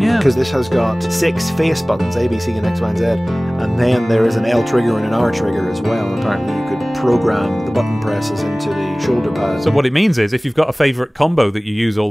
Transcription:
Already playing: A3
0.09 F2 A4
0.41 A4
0.71 F3 A4
1.04 A4
1.35 C3 A3
1.68 A4
1.99 F2 A4
2.32 A4
2.63 F3 A4
2.95 A4
3.27 C3 A3
3.60 A4
3.91 A#2 F4
4.24 C4
4.55 D3 F4
4.88 C4
5.19 F2 A#3
5.53 F4
5.84 A#2 F4
6.17 C4
6.48 D3 F4
6.80 C4
7.11 F2 A#3
7.44 F4
7.75 A2 E4
8.07 D4
8.38 D3 E4
8.71 D4
9.03 E2 A3
9.35 F4
9.66 A2 E4

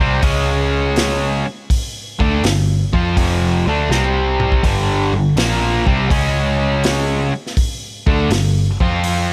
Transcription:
0.00 C2 C3 G3 C4
0.22 C#2 C#3 G#3 C#4, kick, open hi-hat
0.96 snare, open hi-hat
1.70 kick, open hi-hat
2.19 D2 D3 A3 D4, kick
2.43 G1 G2 D3, snare, open hi-hat
2.93 F2 F3 C4 F4, kick
3.17 F1 F2 C3 F3, kick, open hi-hat
3.66 D2 D3 A3 D4
3.89 C2 C3 G3 C4, snare
4.40 mid tom
4.52 kick
4.63 G1 G2 D3 G3, kick, open hi-hat
5.12 G1 G2 D3
5.36 A#1 A#2 F3 A#3, snare, open hi-hat
5.86 C2 C3 G3 C4, kick
6.10 C#2 C#3 G#3 C#4, kick, open hi-hat
6.84 snare, open hi-hat
7.47 snare
7.57 kick, open hi-hat
8.07 D2 D3 A3 D4, kick
8.30 G1 G2 D3, snare, open hi-hat
8.80 F2 F3 C4 F4, kick
9.04 open hi-hat

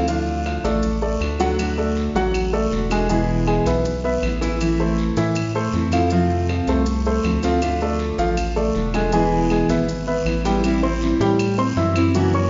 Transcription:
Already playing: D2
0.07 D3 F3 A3 D4 F4 F5, long guiro, maracas
0.27 maracas
0.46 F3 F4 F5, short guiro, claves, maracas
0.64 A1 A3 A4 D5, short guiro, maracas
0.83 muted steel-string acoustic guitar stroke, long guiro, maracas
1.02 A3 A4 D5, maracas
1.21 D2 D3 A3 D4 F4, short guiro, claves, maracas
1.39 F#3 A3 D4 F4 F#4 F#5, short guiro, maracas
1.58 D3 A3 D4 F#4, long guiro, claves, maracas
1.78 A3 A4 D5, maracas
1.97 short guiro, maracas
2.15 A1 F#3 F#4 F#5, short guiro, maracas
2.34 muted steel-string acoustic guitar stroke, long guiro, claves, maracas
2.53 A3 A4 D5, maracas
2.71 E1 D3 A3 D4 F#4, short guiro, maracas
2.90 G#3 A3 D4 F#4 G#4 G#5, short guiro, claves, maracas
3.09 B2 E3 G#3 B3 E4 G#4 G#5, long guiro, maracas
3.28 maracas
3.47 G#3 G#4 G#5, short guiro, claves, maracas
3.66 B1 B3 B4 E5, short guiro, maracas
3.85 muted steel-string acoustic guitar stroke, long guiro, maracas
4.04 B3 B4 E5, maracas
4.23 A1 E3 G#3 B3 E4, short guiro, claves, maracas
4.41 E3 G#3 B3 E4 E5, short guiro, maracas
4.60 E3 A3 C4 E4, claves, maracas
4.79 A3 A4 C5, maracas
4.98 short guiro, maracas
5.17 A2 E3 E4 E5, short guiro, maracas
5.35 muted steel-string acoustic guitar stroke, long guiro, claves, maracas
5.55 A3 A4 C5, maracas
5.73 F2 E3 A3 C4 E4, short guiro, maracas
5.92 F3 A3 C4 E4 F4 F5, short guiro, claves, maracas
6.10 C3 F3 A3 C4 F4 F5, long guiro, maracas
6.30 maracas
6.48 F3 F4 F5, short guiro, claves, maracas
6.67 C2 A3 A4 C5, short guiro, maracas
6.86 muted steel-string acoustic guitar stroke, long guiro, maracas
7.05 A3 A4 C5, maracas
7.24 D2 F3 A3 C4 F4, short guiro, claves, maracas
7.42 F3 A3 C4 F4 F5, short guiro, maracas
7.61 D3 A3 D4 F4, long guiro, claves, maracas
7.81 A3 A4 D5, maracas
7.99 short guiro, maracas
8.18 A1 F3 F4 F5, short guiro, maracas
8.37 muted steel-string acoustic guitar stroke, long guiro, claves, maracas
8.56 A3 A4 D5, maracas
8.75 E1 D3 A3 D4 F4, short guiro, maracas
8.94 G#3 A3 D4 F4 G#4 G#5, short guiro, claves, maracas
9.12 B2 E3 G#3 B3 E4 G#4 G#5, long guiro, maracas
9.32 maracas
9.50 G#3 G#4 G#5, short guiro, claves, maracas
9.69 G#1 B3 B4 E5, short guiro, maracas
9.88 muted steel-string acoustic guitar stroke, long guiro, maracas
10.07 B3 B4 E5, maracas
10.25 A1 E3 G#3 B3 E4, short guiro, claves, maracas
10.44 E3 G3 G#3 B3 E4 G4 G5, short guiro, maracas
10.63 E3 G3 C4 E4, long guiro, claves, maracas
10.82 G3 C4 E4 C5 C6, maracas
11.01 E3 G3 C4 E4, short guiro, maracas
11.20 A2 G3 G4 G5, short guiro, maracas
11.39 muted steel-string acoustic guitar stroke, long guiro, claves, maracas
11.58 C4 C5 C6, maracas
11.77 F#2 E3 G3 C4 E4 E5 E6, short guiro, maracas
11.95 G3 C4 E4, short guiro, claves, maracas
12.14 C#3 E3 F#3 A#3 C#4 F#4 F#5, long guiro, maracas
12.33 E3 A#3 C#4 F#4 C#5 C#6, maracas

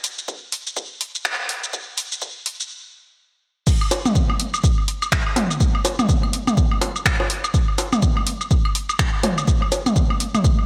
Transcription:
0.04 open hi-hat, shaker
0.18 shaker
0.28 kick, shaker
0.52 open hi-hat, shaker
0.67 shaker
0.77 kick, shaker
1.01 open hi-hat
1.15 shaker
1.25 finger snap, kick, shaker
1.49 open hi-hat
1.64 shaker
1.73 kick, shaker
1.98 open hi-hat, shaker
2.12 shaker
2.22 kick, shaker
2.46 open hi-hat, shaker
2.60 shaker
3.67 kick, crash, shaker
3.81 claves, low woodblock
3.91 open hi-hat, high bongo, shaker
4.06 mid tom, low woodblock, shaker
4.15 kick, shaker
4.30 low woodblock
4.40 open hi-hat, claves, shaker
4.54 low woodblock, shaker
4.64 kick, shaker
4.78 low woodblock
4.88 open hi-hat
5.02 claves, low woodblock, shaker
5.12 finger snap, kick, shaker
5.26 low woodblock
5.36 mid tom, open hi-hat, high bongo, shaker
5.51 low woodblock, shaker
5.60 kick, claves, shaker
5.75 low woodblock
5.85 open hi-hat, high bongo, shaker
5.99 mid tom, low woodblock, shaker
6.09 kick, shaker
6.23 claves, low woodblock
6.33 open hi-hat, shaker
6.47 mid tom, low woodblock, shaker
6.57 kick, shaker
6.71 low woodblock
6.81 open hi-hat, high bongo, claves
6.96 low woodblock, shaker
7.06 finger snap, kick, shaker
7.20 high bongo, low woodblock
7.30 open hi-hat, shaker
7.44 claves, low woodblock, shaker
7.54 kick, shaker
7.68 low woodblock
7.78 open hi-hat, high bongo, shaker
7.93 mid tom, low woodblock, shaker
8.02 kick, claves, shaker
8.17 low woodblock
8.27 open hi-hat, shaker
8.41 low woodblock, shaker
8.51 kick, shaker
8.65 claves, low woodblock
8.75 open hi-hat
8.89 low woodblock, shaker
8.99 finger snap, kick, shaker
9.14 low woodblock
9.23 mid tom, open hi-hat, high bongo, claves, shaker
9.38 low woodblock, shaker
9.48 kick, shaker
9.62 low woodblock
9.72 open hi-hat, high bongo, shaker
9.86 mid tom, claves, low woodblock, shaker
9.96 kick, shaker
10.10 low woodblock
10.20 open hi-hat, shaker
10.35 mid tom, low woodblock, shaker
10.44 kick, claves, shaker
10.59 low woodblock

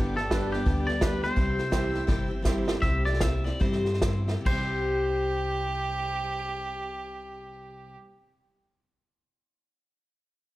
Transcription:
Already playing: G1 G2 D3 G3 B3 D4 G4 B4 D5 G5 D6
0.15 G3 B3 D4 G4 A4, snare
0.30 G3 B3 D4 G4 B4, kick, snare, hi-hat pedal
0.52 G3 B3 D4 G4, snare
0.66 D2 G2 D3 G3 B3 D4 G4, kick, snare
0.87 G3 B3 D4 G4 D5, snare
1.01 G3 B3 D4 G4 B4, kick, snare, hi-hat pedal
1.23 G3 B3 D4 G4 C5, snare
1.36 C2 C3 G3 C4 E4 G4 C5 E5 E6, kick, snare
1.58 C4 E4 G4, snare
1.71 G3 C4 E4 G4 C5, kick, snare, hi-hat pedal
1.94 C4 E4 G4, snare
2.07 G1 C3 G3 C4 E4 G4, kick, snare
2.28 C4 E4 G4
2.42 G3 C4 E4 G4 C5, kick, snare, hi-hat pedal
2.65 C4 E4 G4, snare
2.82 C2 C3 G3 C4 E4 G4 E5, kick, snare
3.05 C4 E4 G4 D5, snare
3.13 snare
3.20 G3 C4 E4 G4 E5, kick, snare, hi-hat pedal
3.44 C4 E4 G4 D5, snare
3.59 G2 C3 G3 C4 E4 G4 C5, kick, snare
3.72 snare
3.85 C4 E4 G4, snare
3.94 snare
4.01 G3 C4 E4 G4, kick, snare, hi-hat pedal
4.28 C4 E4 G4, snare
4.41 C3
4.45 C2 G3 G4 C5, kick, crash
4.51 C4 E4
4.60 G4

